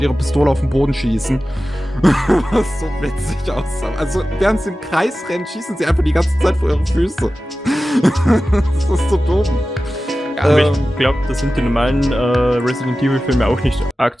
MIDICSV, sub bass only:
0, 0, Header, 1, 2, 480
1, 0, Start_track
1, 0, Tempo, 645161
1, 545, Time_signature, 4, 2, 24, 8
1, 10347, End_track
2, 0, Start_track
2, 0, Title_t, "Sub bass"
2, 0, Program_c, 0, 38
2, 0, Note_on_c, 0, 37, 79
2, 526, Note_off_c, 0, 37, 0
2, 543, Note_on_c, 0, 30, 81
2, 3424, Note_off_c, 0, 30, 0
2, 4384, Note_on_c, 0, 37, 95
2, 5086, Note_off_c, 0, 37, 0
2, 5105, Note_on_c, 0, 35, 104
2, 5231, Note_off_c, 0, 35, 0
2, 6067, Note_on_c, 0, 40, 99
2, 6191, Note_off_c, 0, 40, 0
2, 6306, Note_on_c, 0, 37, 98
2, 7007, Note_off_c, 0, 37, 0
2, 7027, Note_on_c, 0, 35, 105
2, 7151, Note_off_c, 0, 35, 0
2, 7746, Note_on_c, 0, 42, 78
2, 7989, Note_on_c, 0, 32, 80
2, 8000, Note_off_c, 0, 42, 0
2, 8112, Note_off_c, 0, 32, 0
2, 8226, Note_on_c, 0, 30, 99
2, 8927, Note_off_c, 0, 30, 0
2, 8945, Note_on_c, 0, 28, 108
2, 9071, Note_off_c, 0, 28, 0
2, 9907, Note_on_c, 0, 34, 103
2, 10031, Note_off_c, 0, 34, 0
2, 10144, Note_on_c, 0, 30, 100
2, 10347, Note_off_c, 0, 30, 0
2, 10347, End_track
0, 0, End_of_file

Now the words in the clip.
ihrer Pistole auf den Boden schießen. Was so witzig aussah. Also, während sie im Kreis rennen, schießen sie einfach die ganze Zeit vor ihre Füße. das ist so dumm. Aber Ähm, ich glaube, das sind die normalen äh, Resident Evil Filme auch nicht arg